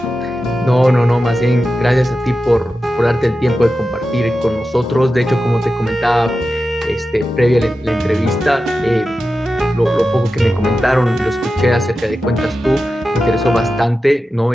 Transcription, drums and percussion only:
0.44 open hi-hat
0.84 closed hi-hat
1.09 open hi-hat
1.24 open hi-hat
1.64 open hi-hat
2.04 closed hi-hat
2.43 open hi-hat
2.84 open hi-hat
3.23 closed hi-hat
3.48 open hi-hat
3.62 open hi-hat
4.02 open hi-hat
4.41 closed hi-hat
4.67 open hi-hat
4.82 open hi-hat
5.22 open hi-hat
5.61 closed hi-hat
5.87 kick, ride
6.42 open hi-hat
6.81 closed hi-hat
7.22 open hi-hat
7.61 ride
8.00 hi-hat pedal, ride
8.13 snare
8.26 snare
8.40 snare, ride
8.66 snare, ride
9.20 hi-hat pedal, ride
9.46 ride
9.59 ride
9.99 ride
10.24 snare
10.38 hi-hat pedal, ride
10.64 ride
10.78 ride
11.17 ride
11.43 snare, ride
11.57 hi-hat pedal
11.97 snare, hi-hat pedal
12.10 high tom
12.23 mid tom
12.36 kick, crash
12.76 snare, hi-hat pedal, ride
13.02 kick
13.15 ride
13.56 ride

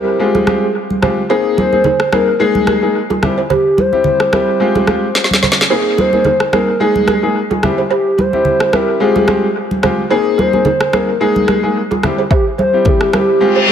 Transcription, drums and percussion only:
0.35 high conga
0.47 cross-stick, high conga
0.90 high conga
1.03 cross-stick, high conga, low conga
1.58 high conga
1.73 high conga
1.84 low conga
2.00 cross-stick
2.13 cross-stick, high conga
2.55 high conga
2.67 cross-stick, high conga
3.10 high conga
3.23 cross-stick, high conga, low conga
3.50 low conga
3.78 high conga
3.93 high conga
4.04 low conga
4.20 cross-stick
4.33 cross-stick, high conga
4.75 high conga
4.87 cross-stick, high conga
5.15 snare
5.24 snare
5.31 snare, high conga
5.43 snare, high conga, low conga
5.52 snare
5.61 snare
5.98 high conga
6.13 high conga
6.25 low conga
6.40 cross-stick
6.53 cross-stick, high conga
6.95 high conga
7.08 cross-stick, high conga
7.51 high conga
7.63 cross-stick, high conga, low conga
8.19 high conga
8.33 high conga
8.45 low conga
8.60 cross-stick
8.73 cross-stick, high conga
9.16 high conga
9.28 cross-stick, high conga
9.71 high conga
9.83 cross-stick, high conga, low conga
10.39 high conga
10.53 high conga
10.65 low conga
10.81 cross-stick
10.93 cross-stick, high conga
11.36 high conga
11.48 cross-stick, high conga
11.91 high conga
12.03 cross-stick, high conga, low conga
12.31 kick
12.59 high conga
12.85 kick, low conga
13.01 cross-stick
13.13 cross-stick, high conga

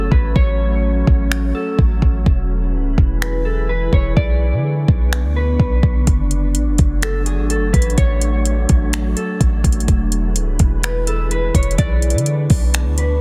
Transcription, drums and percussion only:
0.12 kick
0.36 kick
1.07 kick
1.32 finger snap
1.79 kick
2.02 kick
2.26 kick
2.98 kick
3.22 finger snap
3.93 kick
4.17 kick
4.88 kick
5.13 finger snap
5.60 kick
5.83 kick
6.07 kick, closed hi-hat
6.31 closed hi-hat
6.55 closed hi-hat
6.78 kick, closed hi-hat
7.02 finger snap, closed hi-hat
7.26 closed hi-hat
7.50 closed hi-hat
7.74 kick, closed hi-hat
7.82 closed hi-hat
7.90 closed hi-hat
7.98 kick, closed hi-hat
8.22 closed hi-hat
8.46 closed hi-hat
8.69 kick, closed hi-hat
8.93 finger snap, closed hi-hat
9.17 closed hi-hat
9.41 kick, closed hi-hat
9.64 kick, closed hi-hat
9.72 closed hi-hat
9.80 closed hi-hat
9.88 kick, closed hi-hat
10.12 closed hi-hat
10.36 closed hi-hat
10.59 kick, closed hi-hat
10.83 finger snap, closed hi-hat
11.07 closed hi-hat
11.31 closed hi-hat
11.55 kick, closed hi-hat
11.63 closed hi-hat
11.71 closed hi-hat
11.78 kick, closed hi-hat
12.02 closed hi-hat
12.10 closed hi-hat
12.18 closed hi-hat
12.26 closed hi-hat
12.50 kick, open hi-hat
12.74 finger snap, closed hi-hat
12.98 closed hi-hat

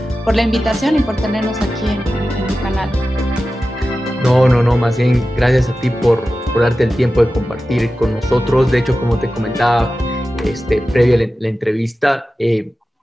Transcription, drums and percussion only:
0.10 kick, closed hi-hat, tambourine
0.30 kick, closed hi-hat, tambourine
0.54 closed hi-hat, tambourine
0.74 snare, clap, closed hi-hat, tambourine
0.98 kick, snare, closed hi-hat, tambourine
1.18 kick, closed hi-hat, tambourine
1.42 closed hi-hat, tambourine
1.61 kick, snare, clap, closed hi-hat, tambourine
1.86 kick, closed hi-hat, tambourine
2.06 kick, closed hi-hat, tambourine
2.30 closed hi-hat, tambourine
2.49 snare, clap, closed hi-hat, tambourine
2.73 kick, closed hi-hat, tambourine
2.94 kick, closed hi-hat, tambourine
3.18 closed hi-hat, tambourine
3.37 kick, snare, clap, closed hi-hat, tambourine
3.51 snare
3.62 kick, closed hi-hat, tambourine
3.82 kick, closed hi-hat, tambourine
4.06 closed hi-hat, tambourine
4.26 snare, clap, closed hi-hat, tambourine
4.49 kick, snare, closed hi-hat, tambourine
4.70 kick, closed hi-hat
4.95 closed hi-hat
5.14 kick, snare, closed hi-hat
5.39 kick, closed hi-hat
5.58 kick, closed hi-hat
5.83 closed hi-hat
6.02 snare, closed hi-hat
6.26 kick, snare, closed hi-hat
6.47 kick, closed hi-hat
6.71 closed hi-hat
6.90 kick, snare, closed hi-hat
7.15 kick, closed hi-hat
7.35 kick, closed hi-hat
7.59 closed hi-hat
7.78 snare, closed hi-hat
8.02 kick, snare, closed hi-hat
8.23 kick, closed hi-hat
8.48 closed hi-hat
8.67 kick, snare, closed hi-hat
8.92 kick, closed hi-hat
9.11 kick, closed hi-hat
9.36 closed hi-hat
9.55 snare, closed hi-hat
9.79 kick, closed hi-hat
10.00 kick, closed hi-hat
10.25 closed hi-hat
10.44 kick, snare, closed hi-hat
10.69 kick, closed hi-hat
10.88 kick, snare
11.01 snare
11.13 high tom

